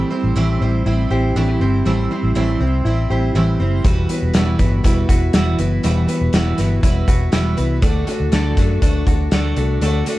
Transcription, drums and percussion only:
3.84 kick loud
3.84 closed hi-hat medium
4.09 closed hi-hat medium
4.34 snare loud
4.34 closed hi-hat medium
4.59 kick medium
4.59 closed hi-hat medium
4.84 kick medium
4.84 closed hi-hat medium
5.09 kick medium
5.09 closed hi-hat medium
5.33 snare loud
5.33 closed hi-hat medium
5.59 closed hi-hat medium
5.84 closed hi-hat medium
6.09 closed hi-hat medium
6.33 snare medium
6.33 closed hi-hat medium
6.58 snare soft
6.58 closed hi-hat medium
6.83 kick medium
6.83 closed hi-hat medium
7.08 kick medium
7.08 closed hi-hat medium
7.32 snare loud
7.32 closed hi-hat medium
7.58 closed hi-hat medium
7.82 kick loud
7.82 closed hi-hat medium
8.07 closed hi-hat medium
8.32 snare loud
8.32 closed hi-hat medium
8.57 kick medium
8.57 snare soft
8.57 closed hi-hat medium
8.82 kick medium
8.82 closed hi-hat medium
9.07 kick medium
9.07 closed hi-hat medium
9.31 snare loud
9.31 closed hi-hat medium
9.56 closed hi-hat medium
9.81 closed hi-hat medium
10.06 closed hi-hat medium

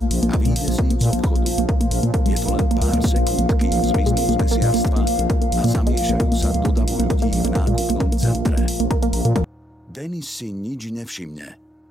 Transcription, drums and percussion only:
0.00 closed hi-hat medium
0.11 open hi-hat loud
0.23 closed hi-hat medium
0.33 kick loud
0.33 closed hi-hat medium
0.45 closed hi-hat medium
0.56 open hi-hat loud
0.68 closed hi-hat medium
0.78 kick loud
0.78 closed hi-hat medium
0.90 closed hi-hat medium
1.01 open hi-hat loud
1.13 closed hi-hat medium
1.24 kick loud
1.24 closed hi-hat medium
1.36 closed hi-hat medium
1.46 open hi-hat loud
1.58 closed hi-hat medium
1.69 kick loud
1.69 closed hi-hat medium
1.81 closed hi-hat medium
1.91 open hi-hat loud
2.03 closed hi-hat medium
2.14 kick loud
2.14 closed hi-hat medium
2.26 closed hi-hat medium
2.36 open hi-hat loud
2.48 closed hi-hat medium
2.59 kick loud
2.59 closed hi-hat medium
2.71 closed hi-hat medium
2.82 open hi-hat medium
2.93 closed hi-hat medium
3.04 kick loud
3.04 closed hi-hat medium
3.16 closed hi-hat medium
3.27 open hi-hat loud
3.39 closed hi-hat medium
3.49 kick loud
3.49 closed hi-hat medium
3.61 closed hi-hat medium
3.72 open hi-hat medium
3.84 closed hi-hat medium
3.94 kick loud
3.94 closed hi-hat medium
4.06 closed hi-hat medium
4.17 open hi-hat loud
4.29 closed hi-hat medium
4.39 kick loud
4.39 closed hi-hat medium
4.51 closed hi-hat medium
4.62 open hi-hat medium
4.74 closed hi-hat medium
4.85 kick loud
4.85 closed hi-hat medium
4.96 closed hi-hat medium
5.07 open hi-hat loud
5.19 closed hi-hat medium
5.30 kick loud
5.30 closed hi-hat medium
5.42 closed hi-hat medium
5.52 open hi-hat medium
5.64 closed hi-hat medium
5.75 kick loud
5.75 closed hi-hat medium
5.87 closed hi-hat medium
5.97 open hi-hat loud
6.09 closed hi-hat medium
6.20 kick loud
6.20 closed hi-hat medium
6.32 closed hi-hat medium
6.42 open hi-hat medium
6.54 closed hi-hat medium
6.65 kick loud
6.65 closed hi-hat medium
6.77 closed hi-hat medium
6.88 open hi-hat loud
7.00 closed hi-hat medium
7.10 kick loud
7.10 closed hi-hat medium
7.22 closed hi-hat medium
7.33 open hi-hat medium
7.45 closed hi-hat medium
7.55 kick loud
7.55 closed hi-hat medium
7.67 closed hi-hat medium
7.78 open hi-hat loud
7.90 closed hi-hat medium
8.00 kick loud
8.00 closed hi-hat medium
8.12 closed hi-hat medium
8.23 open hi-hat medium
8.35 closed hi-hat medium
8.45 kick loud
8.45 closed hi-hat medium
8.57 closed hi-hat medium
8.68 open hi-hat loud
8.80 closed hi-hat medium
8.91 kick loud
8.91 closed hi-hat medium
9.03 closed hi-hat medium
9.13 open hi-hat medium
9.25 closed hi-hat medium
9.36 kick loud
9.36 closed hi-hat medium
9.36 high tom medium

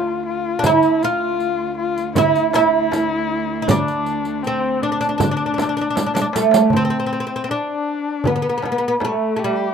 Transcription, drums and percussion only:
0.63 riq medium
0.63 darbuka dum medium
0.63 frame drum medium
0.83 riq soft
0.83 darbuka ka soft
1.01 riq soft
1.01 darbuka ka soft
1.21 darbuka ka soft
1.40 riq soft
1.98 riq soft
2.15 riq medium
2.15 darbuka dum medium
2.15 frame drum medium
2.35 riq soft
2.35 darbuka ka soft
2.53 riq soft
2.53 darbuka tek medium
2.53 frame drum medium
2.92 riq soft
2.92 darbuka tek medium
2.92 frame drum medium
3.68 riq medium
3.68 darbuka dum medium
3.68 frame drum medium
3.88 riq soft
4.06 riq soft
4.06 darbuka ka soft
4.25 riq soft
4.25 darbuka ka soft
4.44 riq soft
4.44 darbuka ka soft
5.02 riq soft
5.02 darbuka ka soft
5.20 riq medium
5.20 darbuka dum medium
5.20 frame drum medium
5.40 darbuka ka soft
5.58 riq soft
5.58 darbuka tek medium
5.58 frame drum medium
5.78 riq soft
5.96 riq medium
5.96 darbuka tek medium
5.96 frame drum medium
6.14 riq medium
6.14 darbuka ka medium
6.33 riq medium
6.33 darbuka tek medium
6.51 riq medium
6.51 darbuka ka medium
6.70 darbuka dum medium
6.70 frame drum medium
7.09 darbuka ka soft
7.48 darbuka ka soft
8.24 darbuka dum loud
8.24 frame drum medium
8.62 darbuka tek medium
8.62 frame drum medium
9.00 darbuka tek medium
9.00 frame drum medium

